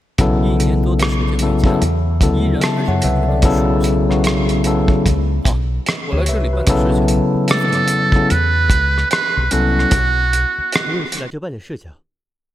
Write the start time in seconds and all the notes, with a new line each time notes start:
0.18 B1 C#3 F#3 B3 E4 A4, kick, closed hi-hat
0.60 closed hi-hat
0.99 cross-stick, closed hi-hat
1.39 C#3 F#3 B3 E4 A4, closed hi-hat
1.64 C#3 F#3 B3 E4 A4, kick
1.82 E2, closed hi-hat
2.21 D2 C#3 F#3 B3 E4 A4, kick, closed hi-hat
2.61 E5 A5, cross-stick, closed hi-hat
2.88 F#2 C#5 F#5
3.02 C2 B4 E5, closed hi-hat
3.28 A4 D5
3.42 B1 C#3 F#3 B3 E4 A4, kick, closed hi-hat
3.84 closed hi-hat
4.08 C#3 F#3 B3 E4 F#4, cross-stick
4.24 cross-stick, closed hi-hat
4.49 closed hi-hat
4.64 C#3 F#3 B3 E4 A4, closed hi-hat
4.88 kick
5.06 C#2, kick, closed hi-hat
5.45 B1, kick, closed hi-hat
5.86 cross-stick, closed hi-hat
6.12 D2 G4 C#5
6.26 C2 B4 E5, closed hi-hat
6.53 F#4 B4
6.67 B1 C#3 F#3 B3 E4 A4, kick, closed hi-hat
7.08 closed hi-hat
7.34 muted fingered electric bass stroke
7.48 A4, cross-stick, closed hi-hat
7.73 closed hi-hat
7.88 closed hi-hat
8.12 C#3 F#3 B3 E4 A4, kick
8.30 E2 B4, closed hi-hat
8.70 C#2, kick, closed hi-hat
8.98 cross-stick
9.11 B4, cross-stick, closed hi-hat
9.37 B1
9.51 C2 F#3 B3 C#4 E4 F#4 A4, closed hi-hat
9.79 cross-stick
9.91 B1, kick, closed hi-hat
10.33 closed hi-hat
10.58 muted fingered electric bass stroke
10.72 cross-stick, closed hi-hat
11.12 closed hi-hat
11.17 cross-stick